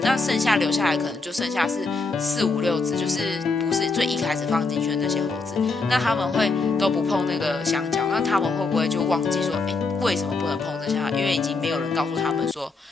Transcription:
0, 0, Header, 1, 3, 480
1, 0, Start_track
1, 0, Key_signature, 2, "major"
1, 0, Tempo, 526778
1, 30, Time_signature, 4, 2, 24, 8
1, 11399, End_track
2, 0, Start_track
2, 0, Title_t, "Nylon-string guitar"
2, 0, Program_c, 0, 24
2, 22, Note_on_c, 0, 50, 72
2, 27, Note_on_c, 0, 54, 59
2, 33, Note_on_c, 0, 57, 62
2, 38, Note_on_c, 0, 62, 56
2, 264, Note_off_c, 0, 57, 0
2, 275, Note_on_c, 0, 57, 55
2, 496, Note_off_c, 0, 62, 0
2, 507, Note_on_c, 0, 62, 62
2, 746, Note_off_c, 0, 54, 0
2, 756, Note_on_c, 0, 54, 52
2, 954, Note_off_c, 0, 50, 0
2, 957, Note_off_c, 0, 62, 0
2, 962, Note_off_c, 0, 54, 0
2, 989, Note_off_c, 0, 57, 0
2, 1257, Note_on_c, 0, 59, 63
2, 1484, Note_on_c, 0, 62, 56
2, 1693, Note_on_c, 0, 55, 57
2, 1909, Note_off_c, 0, 55, 0
2, 1924, Note_off_c, 0, 62, 0
2, 1931, Note_off_c, 0, 59, 0
2, 1939, Note_on_c, 0, 50, 68
2, 2185, Note_on_c, 0, 57, 55
2, 2438, Note_on_c, 0, 62, 57
2, 2669, Note_on_c, 0, 54, 58
2, 2871, Note_off_c, 0, 50, 0
2, 2876, Note_off_c, 0, 54, 0
2, 2881, Note_off_c, 0, 62, 0
2, 2903, Note_off_c, 0, 57, 0
2, 2904, Note_on_c, 0, 52, 66
2, 3144, Note_on_c, 0, 64, 58
2, 3384, Note_on_c, 0, 67, 68
2, 3610, Note_on_c, 0, 59, 62
2, 3826, Note_off_c, 0, 59, 0
2, 3833, Note_off_c, 0, 64, 0
2, 3833, Note_off_c, 0, 67, 0
2, 3841, Note_on_c, 0, 50, 66
2, 3862, Note_off_c, 0, 52, 0
2, 4083, Note_on_c, 0, 57, 54
2, 4338, Note_on_c, 0, 62, 60
2, 4582, Note_on_c, 0, 54, 57
2, 4781, Note_off_c, 0, 50, 0
2, 4790, Note_off_c, 0, 62, 0
2, 4792, Note_off_c, 0, 54, 0
2, 4811, Note_off_c, 0, 57, 0
2, 4823, Note_on_c, 0, 43, 69
2, 5065, Note_on_c, 0, 57, 64
2, 5181, Note_off_c, 0, 57, 0
2, 5181, Note_on_c, 0, 59, 46
2, 5299, Note_on_c, 0, 47, 68
2, 5525, Note_off_c, 0, 47, 0
2, 5529, Note_on_c, 0, 49, 61
2, 5753, Note_off_c, 0, 43, 0
2, 5769, Note_off_c, 0, 49, 0
2, 5772, Note_on_c, 0, 50, 71
2, 5778, Note_on_c, 0, 54, 56
2, 5781, Note_off_c, 0, 59, 0
2, 5788, Note_on_c, 0, 62, 53
2, 5792, Note_on_c, 0, 57, 57
2, 5805, Note_on_c, 0, 66, 69
2, 6022, Note_off_c, 0, 57, 0
2, 6033, Note_on_c, 0, 57, 53
2, 6251, Note_off_c, 0, 62, 0
2, 6262, Note_on_c, 0, 62, 56
2, 6492, Note_off_c, 0, 54, 0
2, 6503, Note_on_c, 0, 54, 57
2, 6709, Note_off_c, 0, 50, 0
2, 6714, Note_off_c, 0, 54, 0
2, 6714, Note_off_c, 0, 62, 0
2, 6743, Note_on_c, 0, 52, 68
2, 6748, Note_off_c, 0, 57, 0
2, 6754, Note_off_c, 0, 66, 0
2, 6984, Note_on_c, 0, 64, 58
2, 7223, Note_on_c, 0, 67, 74
2, 7456, Note_on_c, 0, 59, 64
2, 7672, Note_off_c, 0, 59, 0
2, 7676, Note_off_c, 0, 64, 0
2, 7676, Note_off_c, 0, 67, 0
2, 7690, Note_on_c, 0, 50, 74
2, 7705, Note_off_c, 0, 52, 0
2, 7940, Note_on_c, 0, 57, 55
2, 8199, Note_on_c, 0, 62, 61
2, 8429, Note_on_c, 0, 54, 65
2, 8632, Note_off_c, 0, 50, 0
2, 8640, Note_off_c, 0, 54, 0
2, 8645, Note_off_c, 0, 62, 0
2, 8665, Note_off_c, 0, 57, 0
2, 8680, Note_on_c, 0, 43, 68
2, 8936, Note_on_c, 0, 59, 65
2, 9165, Note_on_c, 0, 62, 55
2, 9399, Note_on_c, 0, 55, 65
2, 9606, Note_off_c, 0, 55, 0
2, 9608, Note_off_c, 0, 43, 0
2, 9610, Note_off_c, 0, 62, 0
2, 9616, Note_off_c, 0, 59, 0
2, 9653, Note_on_c, 0, 50, 69
2, 9902, Note_on_c, 0, 57, 55
2, 10123, Note_off_c, 0, 50, 0
2, 10126, Note_on_c, 0, 49, 59
2, 10359, Note_off_c, 0, 49, 0
2, 10363, Note_on_c, 0, 50, 58
2, 10598, Note_off_c, 0, 50, 0
2, 10606, Note_on_c, 0, 52, 63
2, 10609, Note_off_c, 0, 57, 0
2, 10853, Note_on_c, 0, 64, 57
2, 11088, Note_on_c, 0, 67, 66
2, 11318, Note_on_c, 0, 59, 58
2, 11399, Note_off_c, 0, 52, 0
2, 11399, Note_off_c, 0, 59, 0
2, 11399, Note_off_c, 0, 64, 0
2, 11399, Note_off_c, 0, 67, 0
2, 11399, End_track
3, 0, Start_track
3, 0, Title_t, "Muted nylon-string guitar strokes"
3, 43, Note_on_c, 9, 29, 61
3, 134, Note_off_c, 9, 29, 0
3, 1001, Note_on_c, 9, 29, 73
3, 1092, Note_off_c, 9, 29, 0
3, 11399, End_track
0, 0, End_of_file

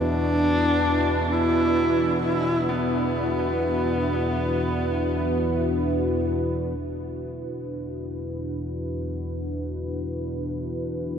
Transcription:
0, 0, Header, 1, 4, 480
1, 0, Start_track
1, 0, Tempo, 500000
1, 10733, End_track
2, 0, Start_track
2, 0, Title_t, "Analog synth pad"
2, 0, Program_c, 0, 89
2, 0, Note_on_c, 0, 62, 73
2, 0, Note_on_c, 0, 64, 60
2, 0, Note_on_c, 0, 66, 57
2, 0, Note_on_c, 0, 71, 69
2, 10733, Note_off_c, 0, 62, 0
2, 10733, Note_off_c, 0, 64, 0
2, 10733, Note_off_c, 0, 66, 0
2, 10733, Note_off_c, 0, 71, 0
2, 10733, End_track
3, 0, Start_track
3, 0, Title_t, "Horsehead fiddle"
3, 0, Program_c, 1, 110
3, 0, Note_on_c, 1, 62, 112
3, 1268, Note_on_c, 1, 64, 104
3, 1283, Note_off_c, 1, 62, 0
3, 2137, Note_off_c, 1, 64, 0
3, 2143, Note_on_c, 1, 64, 106
3, 2583, Note_on_c, 1, 59, 85
3, 2598, Note_off_c, 1, 64, 0
3, 6072, Note_off_c, 1, 59, 0
3, 10733, End_track
4, 0, Start_track
4, 0, Title_t, "Synth drone"
4, 0, Program_c, 2, 95
4, 0, Note_on_c, 2, 40, 65
4, 0, Note_on_c, 2, 47, 68
4, 6471, Note_off_c, 2, 47, 0
4, 6476, Note_off_c, 2, 40, 0
4, 6482, Note_on_c, 2, 47, 60
4, 6487, Note_on_c, 2, 40, 61
4, 10733, Note_off_c, 2, 40, 0
4, 10733, Note_off_c, 2, 47, 0
4, 10733, End_track
0, 0, End_of_file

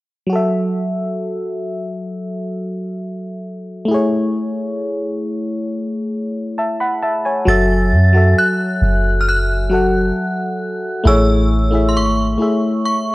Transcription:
0, 0, Header, 1, 4, 480
1, 0, Start_track
1, 0, Tempo, 895522
1, 163, Time_signature, 4, 2, 24, 8
1, 7045, End_track
2, 0, Start_track
2, 0, Title_t, "Synth bell"
2, 0, Program_c, 0, 98
2, 4013, Note_on_c, 0, 93, 107
2, 4494, Note_on_c, 0, 90, 101
2, 4502, Note_off_c, 0, 93, 0
2, 4935, Note_on_c, 0, 89, 71
2, 4944, Note_off_c, 0, 90, 0
2, 4968, Note_off_c, 0, 89, 0
2, 4977, Note_on_c, 0, 90, 90
2, 5935, Note_on_c, 0, 88, 96
2, 5959, Note_off_c, 0, 90, 0
2, 6371, Note_on_c, 0, 84, 64
2, 6385, Note_off_c, 0, 88, 0
2, 6406, Note_off_c, 0, 84, 0
2, 6415, Note_on_c, 0, 85, 89
2, 6868, Note_off_c, 0, 85, 0
2, 6891, Note_on_c, 0, 85, 77
2, 7045, Note_off_c, 0, 85, 0
2, 7045, End_track
3, 0, Start_track
3, 0, Title_t, "FM electric piano"
3, 0, Program_c, 1, 5
3, 144, Note_on_c, 1, 54, 68
3, 160, Note_on_c, 1, 66, 59
3, 177, Note_on_c, 1, 69, 60
3, 192, Note_on_c, 1, 76, 75
3, 265, Control_c, 1, 64, 127
3, 2052, Note_off_c, 1, 54, 0
3, 2060, Note_off_c, 1, 66, 0
3, 2064, Note_on_c, 1, 57, 69
3, 2069, Note_off_c, 1, 69, 0
3, 2076, Note_off_c, 1, 76, 0
3, 2080, Note_on_c, 1, 64, 62
3, 2091, Control_c, 1, 64, 0
3, 2096, Note_on_c, 1, 68, 64
3, 2112, Note_on_c, 1, 73, 76
3, 2194, Control_c, 1, 64, 127
3, 3516, Note_off_c, 1, 73, 0
3, 3529, Note_on_c, 1, 81, 57
3, 3532, Note_on_c, 1, 76, 52
3, 3640, Note_off_c, 1, 81, 0
3, 3642, Note_off_c, 1, 76, 0
3, 3649, Note_on_c, 1, 83, 60
3, 3652, Note_on_c, 1, 78, 57
3, 3760, Note_off_c, 1, 83, 0
3, 3762, Note_off_c, 1, 78, 0
3, 3768, Note_on_c, 1, 81, 68
3, 3772, Note_on_c, 1, 76, 59
3, 3879, Note_off_c, 1, 81, 0
3, 3882, Note_off_c, 1, 76, 0
3, 3889, Note_on_c, 1, 80, 57
3, 3893, Note_on_c, 1, 73, 50
3, 3972, Note_off_c, 1, 57, 0
3, 3980, Note_off_c, 1, 64, 0
3, 3988, Note_off_c, 1, 68, 0
3, 3996, Note_on_c, 1, 54, 90
3, 4004, Note_on_c, 1, 66, 77
3, 4010, Control_c, 1, 64, 0
3, 4012, Note_on_c, 1, 69, 82
3, 4020, Note_on_c, 1, 76, 100
3, 4097, Control_c, 1, 64, 127
3, 4114, Note_off_c, 1, 80, 0
3, 4116, Note_off_c, 1, 73, 0
3, 4225, Note_off_c, 1, 54, 0
3, 4229, Note_off_c, 1, 66, 0
3, 4233, Note_off_c, 1, 69, 0
3, 4237, Note_off_c, 1, 76, 0
3, 4357, Note_on_c, 1, 54, 68
3, 4365, Note_on_c, 1, 66, 65
3, 4373, Note_on_c, 1, 69, 61
3, 4381, Note_on_c, 1, 76, 77
3, 4886, Note_off_c, 1, 54, 0
3, 4890, Note_off_c, 1, 66, 0
3, 4894, Note_off_c, 1, 69, 0
3, 4898, Note_off_c, 1, 76, 0
3, 5196, Note_on_c, 1, 54, 74
3, 5204, Note_on_c, 1, 66, 65
3, 5212, Note_on_c, 1, 69, 63
3, 5220, Note_on_c, 1, 78, 74
3, 5651, Note_off_c, 1, 54, 0
3, 5655, Note_off_c, 1, 66, 0
3, 5659, Note_off_c, 1, 69, 0
3, 5663, Note_off_c, 1, 78, 0
3, 5916, Note_on_c, 1, 57, 88
3, 5924, Note_on_c, 1, 64, 85
3, 5931, Control_c, 1, 64, 0
3, 5932, Note_on_c, 1, 68, 82
3, 5940, Note_on_c, 1, 73, 97
3, 6018, Control_c, 1, 64, 127
3, 6145, Note_off_c, 1, 57, 0
3, 6149, Note_off_c, 1, 64, 0
3, 6153, Note_off_c, 1, 68, 0
3, 6157, Note_off_c, 1, 73, 0
3, 6274, Note_on_c, 1, 57, 68
3, 6282, Note_on_c, 1, 64, 61
3, 6290, Note_on_c, 1, 68, 62
3, 6298, Note_on_c, 1, 76, 72
3, 6504, Note_off_c, 1, 57, 0
3, 6508, Note_off_c, 1, 64, 0
3, 6512, Note_off_c, 1, 68, 0
3, 6516, Note_off_c, 1, 76, 0
3, 6635, Note_on_c, 1, 57, 62
3, 6643, Note_on_c, 1, 64, 53
3, 6651, Note_on_c, 1, 68, 55
3, 6659, Note_on_c, 1, 76, 67
3, 6940, Note_off_c, 1, 57, 0
3, 6944, Note_off_c, 1, 64, 0
3, 6948, Note_off_c, 1, 68, 0
3, 6952, Note_off_c, 1, 76, 0
3, 7045, End_track
4, 0, Start_track
4, 0, Title_t, "808-style bass"
4, 0, Program_c, 2, 38
4, 4007, Note_on_c, 2, 30, 107
4, 4245, Note_on_c, 2, 42, 88
4, 4253, Note_off_c, 2, 30, 0
4, 4472, Note_off_c, 2, 42, 0
4, 4726, Note_on_c, 2, 30, 101
4, 5423, Note_off_c, 2, 30, 0
4, 5925, Note_on_c, 2, 33, 104
4, 6404, Note_on_c, 2, 32, 95
4, 6412, Note_off_c, 2, 33, 0
4, 6632, Note_off_c, 2, 32, 0
4, 7045, End_track
0, 0, End_of_file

